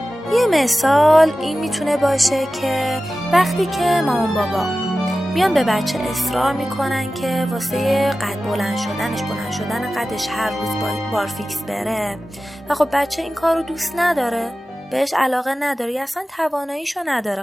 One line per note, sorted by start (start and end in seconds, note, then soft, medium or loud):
0.00 0.17 A#1 medium
0.00 0.15 A#2 medium
0.00 0.17 A#2 medium
0.00 0.10 C4 medium
0.00 0.11 E4 medium
0.10 0.25 A#3 medium
0.10 0.25 C4 medium
0.10 0.24 A#4 medium
0.10 0.25 A#5 loud
0.24 0.75 A#1 medium
0.24 0.75 A#2 medium
0.24 0.72 A#2 medium
0.24 0.32 C4 medium
0.24 0.39 C#4 loud
0.24 0.40 E4 medium
0.24 0.38 C#5 loud
0.24 0.38 C#6 loud
0.39 0.54 C4 medium
0.39 0.53 C4 medium
0.39 0.53 C5 medium
0.39 0.53 C6 medium
0.52 0.81 A#3 medium
0.52 0.60 C4 medium
0.52 0.68 G4 medium
0.52 0.81 A#4 medium
0.52 0.81 A#5 loud
0.67 0.81 C4 medium
0.81 1.32 G#1 medium
0.81 1.32 G#2 medium
0.81 1.29 G#2 medium
0.81 1.10 G#3 medium
0.81 0.89 C4 medium
0.81 0.89 G#4 medium
0.81 0.89 G#5 loud
0.96 1.11 G#4 medium
1.09 1.18 C4 medium
1.09 1.27 C4 medium
1.09 1.25 F4 medium
1.09 1.24 C5 medium
1.09 1.15 C6 loud
1.24 1.39 C4 medium
1.24 1.39 C#4 medium
1.24 1.38 C#5 medium
1.24 1.30 C#6 medium
1.38 1.89 G#1 medium
1.38 1.86 G#2 medium
1.38 1.89 G#2 medium
1.38 1.46 C4 medium
1.38 1.46 C4 loud
1.38 1.53 F4 medium
1.38 1.53 C5 medium
1.38 1.44 C6 loud
1.52 1.69 A#3 medium
1.52 1.68 C4 medium
1.52 1.67 A#4 medium
1.52 1.67 A#5 medium
1.67 1.82 G#3 medium
1.67 1.75 C4 medium
1.67 1.82 G#4 medium
1.67 1.81 G#4 medium
1.67 1.81 G#5 loud
1.81 1.89 F3 medium
1.81 1.96 C4 medium
1.81 1.95 F4 medium
1.81 1.96 F5 loud
1.94 2.47 G#1 medium
1.94 2.43 G#2 medium
1.94 2.46 G#2 medium
1.94 2.09 G3 medium
1.94 2.03 C4 medium
1.94 2.23 G4 medium
1.94 2.24 G5 loud
2.09 2.25 G#4 medium
2.23 2.31 C4 medium
2.23 2.33 C4 medium
2.23 2.39 F4 medium
2.23 2.38 C5 medium
2.23 2.39 C6 loud
2.38 2.53 C4 medium
2.38 2.54 C#4 medium
2.38 2.53 C#5 medium
2.38 2.54 C#6 loud
2.52 3.03 G#1 loud
2.52 3.00 G#2 medium
2.52 3.04 G#2 medium
2.52 2.61 C4 medium
2.52 2.82 D#4 medium
2.52 2.68 F4 medium
2.52 2.81 D#5 medium
2.52 2.82 D#6 loud
2.67 2.82 C4 medium
2.80 2.90 C4 medium
2.80 3.09 F4 loud
2.80 2.97 G#4 medium
2.80 2.88 F5 loud
2.80 3.10 F6 loud
2.96 3.11 C4 medium
3.10 3.64 F1 loud
3.10 3.64 F2 medium
3.10 4.21 C4 medium
3.10 3.41 D4 loud
3.10 3.38 D5 loud
3.10 3.39 D6 loud
3.24 3.40 C5 medium
3.39 3.52 D#4 medium
3.39 3.54 G#4 medium
3.39 3.53 D#5 loud
3.39 3.54 D#6 loud
3.53 3.68 F4 medium
3.53 3.60 F5 medium
3.53 3.60 F6 loud
3.66 4.24 D2 medium
3.66 4.21 D2 medium
3.66 3.82 G4 loud
3.66 3.83 G#4 medium
3.66 3.82 G5 loud
3.66 3.74 G6 loud
3.81 3.97 F4 medium
3.81 4.23 G#4 loud
3.81 4.25 G#5 loud
3.81 4.24 G#6 loud
3.97 4.12 C5 medium
4.12 4.26 F4 medium
4.24 4.82 F#1 medium
4.24 4.82 F#2 medium
4.24 4.79 F#2 medium
4.24 5.40 A3 loud
4.24 4.31 A4 loud
4.24 4.40 A5 loud
4.24 4.39 A6 loud
4.38 4.53 G4 loud
4.38 4.55 C5 medium
4.38 4.54 G5 loud
4.38 4.54 G6 loud
4.54 4.98 F#4 loud
4.54 4.69 A4 medium
4.54 4.98 F#5 loud
4.54 4.96 F#6 loud
4.68 4.83 D#4 medium
4.83 5.39 F#2 medium
4.83 5.39 F#3 medium
4.83 5.37 F#3 medium
4.83 4.98 A4 medium
4.97 5.13 D4 loud
4.97 5.12 D#4 medium
4.97 5.12 D5 loud
4.97 5.12 D6 loud
5.12 5.42 D#4 medium
5.12 5.27 C5 medium
5.12 5.41 D#5 medium
5.12 5.40 D#6 loud
5.26 5.40 D#4 medium
5.40 5.98 G1 loud
5.40 5.94 G2 medium
5.40 5.98 G2 medium
5.40 5.96 B3 medium
5.40 5.56 D4 loud
5.40 5.46 D5 loud
5.40 5.55 D6 loud
5.54 5.71 F4 loud
5.54 5.69 G4 medium
5.54 5.69 F5 medium
5.54 5.69 F6 loud
5.68 5.84 D4 medium
5.68 5.97 D#4 medium
5.68 5.98 D#5 medium
5.68 5.98 D#6 loud
5.83 5.98 B3 medium
5.97 6.54 B1 medium
5.97 6.51 B2 medium
5.97 6.54 B2 medium
5.97 6.54 B3 medium
5.97 6.12 D4 medium
5.97 6.10 D4 loud
5.97 6.27 D5 medium
5.97 6.26 D6 loud
6.11 6.27 B3 medium
6.25 6.42 C4 loud
6.25 6.41 G4 medium
6.25 6.41 C5 medium
6.25 6.41 C6 loud
6.39 6.55 B3 medium
6.39 6.54 B3 medium
6.39 6.55 B4 medium
6.39 6.47 B5 loud
6.54 7.13 G#1 loud
6.54 7.09 G#2 medium
6.54 7.13 G#2 medium
6.54 7.68 C4 medium
6.54 6.68 C4 medium
6.54 6.84 C5 medium
6.54 6.83 C6 loud
6.69 6.84 C5 medium
6.83 6.99 F4 medium
6.98 7.13 C4 medium
7.12 7.69 F1 loud
7.12 7.66 F2 medium
7.12 7.69 F2 medium
7.12 7.28 F4 medium
7.27 7.42 C4 medium
7.41 7.56 C5 medium
7.55 7.70 C4 medium
7.70 8.27 G#1 loud
7.70 8.24 G#2 medium
7.70 8.27 G#2 medium
7.70 7.86 G#3 loud
7.70 8.26 C4 medium
7.70 7.84 G#4 loud
7.70 7.84 G#5 loud
7.84 8.01 F#3 medium
7.84 7.99 F#4 medium
7.84 8.00 C5 medium
7.84 7.99 F#5 loud
7.99 8.29 F3 medium
7.99 8.28 F4 loud
7.99 8.14 F#4 medium
7.99 8.28 F5 loud
8.14 8.29 D#4 medium
8.27 8.85 G#2 medium
8.27 8.82 G#3 medium
8.27 8.43 G#3 loud
8.27 8.85 G#3 medium
8.27 8.84 C4 medium
8.27 8.43 F#4 medium
8.27 8.43 G#4 medium
8.27 8.33 G#5 loud
8.42 8.58 A#3 loud
8.42 8.58 D#4 medium
8.42 8.58 A#4 loud
8.42 8.57 A#5 loud
8.57 8.85 C4 loud
8.57 8.72 C5 medium
8.57 8.87 C5 medium
8.57 8.85 C6 loud
8.72 8.86 D#4 medium
8.85 9.43 G1 medium
8.85 9.43 G2 medium
8.85 9.40 G2 medium
8.85 9.14 D4 loud
8.85 9.44 D#4 medium
8.85 9.15 D5 loud
8.85 9.15 D6 loud
9.01 9.16 C5 medium
9.15 9.28 C4 medium
9.15 9.30 G4 medium
9.15 9.44 C5 medium
9.15 9.43 C6 loud
9.31 9.45 D#4 medium
9.43 10.01 G1 medium
9.43 10.02 G2 medium
9.43 9.99 G2 medium
9.43 9.58 B3 medium
9.43 10.02 F4 medium
9.43 9.59 B4 medium
9.43 9.59 B5 loud
9.59 9.72 G3 medium
9.59 9.73 G4 medium
9.59 9.74 D5 medium
9.59 9.74 G5 loud
9.73 10.05 B3 medium
9.73 9.89 G4 medium
9.73 10.03 B4 medium
9.73 10.03 B5 loud
9.88 10.03 F4 medium
10.02 10.60 C2 medium
10.02 10.57 C3 medium
10.02 10.60 C3 medium
10.02 11.79 C4 loud
10.02 12.17 D#4 medium
10.02 11.79 C5 medium
10.02 11.79 C6 loud
10.17 10.33 C5 medium
10.33 10.48 G4 medium
10.46 10.62 D#4 medium
10.61 11.20 G#1 medium
10.61 11.20 G#2 medium
10.61 11.17 G#2 medium
10.61 10.77 G4 medium
10.77 10.92 D#4 soft
10.91 11.06 C5 medium
11.05 11.21 D#4 medium
11.20 11.78 G1 medium
11.20 11.78 G2 medium
11.20 11.75 G2 medium
11.35 11.51 C5 medium
11.49 11.65 G4 medium
11.64 11.80 D#4 medium
11.79 12.36 A#1 medium
11.79 12.33 A#2 medium
11.79 12.36 A#2 medium
11.79 11.94 G4 medium
11.94 12.09 D#4 medium
12.08 12.23 C5 medium
12.23 12.37 D#4 soft
12.37 14.64 C2 medium
12.37 14.65 C3 soft
12.37 14.65 C3 medium
12.37 12.67 G3 medium
12.37 14.99 G4 soft
12.37 14.65 D#5 soft
12.37 14.65 G5 medium
12.66 12.84 G#3 medium
12.66 13.08 D#4 soft
12.66 13.08 G4 soft
12.82 12.97 A#3 medium
12.95 13.25 C4 medium
13.24 13.40 G#3 medium
13.24 13.46 D#4 soft
13.24 13.46 G4 soft
13.39 13.52 A#3 medium
13.53 13.67 C4 medium
13.68 13.74 D4 medium
13.81 14.09 D#4 medium
13.81 14.24 D#4 soft
13.81 14.24 G4 soft
14.10 14.39 D4 medium
14.40 14.53 C4 medium
14.40 14.61 D#4 soft
14.40 14.62 G4 soft
14.68 14.99 G1 medium
14.68 14.99 G2 soft
14.68 14.81 B3 medium
14.68 14.99 D5 soft
14.68 14.99 F5 soft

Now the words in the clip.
یه مثال این می‌تونه باشه که وقتی که مامان بابا میان به بچه اصرار می‌کنن که واسه قد بلند شدنش بلند شدن قدش هر روز بار فیکس بره و خب بچه این کار رو دوست نداره بهش علاقه نداره یا اصلا تواناییشو نداره.